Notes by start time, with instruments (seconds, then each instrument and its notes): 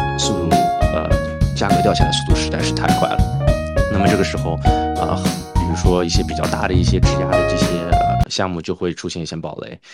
Already playing: picked electric bass C#2, upright piano C#3 C#4 F4 G#4 C#5, grand piano G#5
0.21 upright piano C#4 F4 G#4 C#5, closed hi-hat, tambourine
0.37 picked electric bass F2
0.51 grand piano F5, snare, clap, closed hi-hat, tambourine, high conga
0.68 muted picked electric bass stroke
0.81 picked electric bass D#2, grand piano D#5, kick, closed hi-hat, tambourine, low conga
1.10 picked electric bass D#2, grand piano C#5, kick, closed hi-hat, tambourine, muted conga
1.26 snare
1.41 picked electric bass C#2, kick, closed hi-hat, tambourine, low conga
1.56 snare
1.70 picked electric bass C#2, grand piano F5, snare, clap, closed hi-hat, tambourine, high conga
2.00 picked electric bass C#2, grand piano G#5, kick, closed hi-hat, high conga
2.29 picked electric bass D#2, upright piano D#3 D#4 F#4 A#4 D#5, kick, closed hi-hat, muted conga
2.60 picked electric bass A#1, upright piano D#4 F#4 A#4 D#5, closed hi-hat, tambourine, muted conga
2.88 grand piano F#5, snare, clap, closed hi-hat, tambourine, high conga
3.19 picked electric bass A#1, kick, closed hi-hat, tambourine, low conga
3.33 picked electric bass C#2
3.40 grand piano D5
3.47 picked electric bass D#2, grand piano D#5, kick, closed hi-hat, tambourine, muted conga
3.76 grand piano C#5, kick, closed hi-hat, tambourine, low conga
3.92 picked electric bass F2, snare
4.00 grand piano F5
4.06 picked electric bass D#2, grand piano D#5, snare, clap, closed hi-hat, tambourine, high conga
4.37 picked electric bass C#2, closed hi-hat, high conga
4.65 picked electric bass D#2, upright piano D#3 D#4 F#4 A#4 D#5, grand piano F#5, kick, closed hi-hat, tambourine, muted conga
4.96 upright piano D#4 F#4 A#4 F#5, closed hi-hat, tambourine, muted conga
5.11 picked electric bass F#2
5.25 snare, clap, closed hi-hat, tambourine, high conga
5.40 muted picked electric bass stroke
5.55 picked electric bass F2, upright piano A#5, kick, closed hi-hat, tambourine, low conga
5.70 upright piano G#5
5.84 picked electric bass F2, upright piano F#5, kick, closed hi-hat, tambourine, muted conga
6.14 picked electric bass D#2, kick, closed hi-hat, tambourine, low conga
6.30 upright piano F5
6.43 picked electric bass D#2, upright piano D#5, snare, clap, tambourine, high conga
6.73 picked electric bass B1, mid tom, high conga
6.88 floor tom
7.02 picked electric bass C#2, upright piano C#3 C#4 F4 G#4 C#5, kick, tambourine, splash, muted conga
7.32 picked electric bass G#1, upright piano C#4 F4 G#4 C#5, grand piano D#5, closed hi-hat, tambourine, muted conga
7.61 snare, clap, closed hi-hat, tambourine, high conga
7.92 picked electric bass G#1, grand piano F5, kick, closed hi-hat, tambourine, low conga
8.07 picked electric bass B1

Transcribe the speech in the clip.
速度呃价格掉下来速度实在是太快了。那么这个时候，啊，比如说一些比较大的一些质押的这些呃项目就会出现一些暴雷，